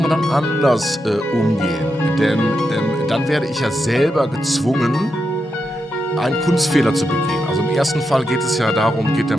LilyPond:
<<
  \new Staff \with { instrumentName = "Violin" } { \time 6/4 \key cis \mixolydian \tempo 4 = 153 r8 cis'''8 r1 r4 | r8 cis'''8 r1 r4 | r8 ais''8 r1 r4 | r8 ais''8 r1 r4 | }
  \new Staff \with { instrumentName = "Clean electric guitar" } { \time 6/4 \key cis \mixolydian cis''8 r8 b'8 r8 gis''8 r8 b'8 r8 eis''8 r8 gis'8 r8 | cis''8 r8 b'8 r8 gis''8 r8 b'8 r8 eis''8 r8 gis'8 r8 | cis''8 r8 ais'8 r8 fis''8 r8 ais'8 r8 eis''8 r8 gis'8 r8 | cis''8 r8 ais'8 r8 fis''8 r8 ais'8 r8 eis''8 r8 gis'8 r8 | }
  \new Staff \with { instrumentName = "French horn" } { \time 6/4 \key cis \mixolydian b'8 b'8 b'8 b'8 b'8 b'8 b'8 b'8 b'8 b'8 b'8 b'8 | b'8 b'8 b'8 b'8 b'8 b'8 b'8 b'8 b'8 b'8 b'8 r8 | ais'8 ais'8 ais'8 ais'8 ais'8 ais'8 ais'8 ais'8 ais'8 ais'8 ais'8 ais'8 | ais'8 ais'8 ais'8 ais'8 ais'8 ais'8 ais'8 ais'8 ais'8 ais'8 ais'8 r8 | }
  \new Staff \with { instrumentName = "String section" } { \time 6/4 \key cis \mixolydian <cis' b'>1.~ | <cis' b'>1~ <cis' b'>4. r8 | <ais' fis''>1.~ | <ais' fis''>1~ <ais' fis''>4. r8 | }
  \new Staff \with { instrumentName = "Vibraphone" } { \time 6/4 \key cis \mixolydian eis'8 r8 gis'8 r4. gis'8 r8 cis''8 r8 cis'8 r8 | eis'8 r8 gis'8 r4. gis'8 r8 cis''8 r8 cis'8 r8 | eis'8 r8 fis'8 r4. fis'8 r8 ais'8 r8 cis'8 r8 | eis'8 r8 fis'8 r4. fis'8 r8 ais'8 r8 cis'8 r8 | }
  \new Staff \with { instrumentName = "Harp" } { \clef bass \time 6/4 \key cis \mixolydian <eis b>4 b2~ b8 dis8 eis8 cis8 dis4 | b4 b2~ b8 dis8 eis8 cis8 dis4 | gis4 gis2~ gis8 dis8 eis8 cis8 dis4 | gis4 gis2~ gis8 dis8 eis8 cis8 dis4 | }
>>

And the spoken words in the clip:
man dann anders äh, umgehen, denn ähm, dann werde ich ja selber gezwungen, einen Kunstfehler zu begehen. Also im ersten Fall geht es ja darum, geht der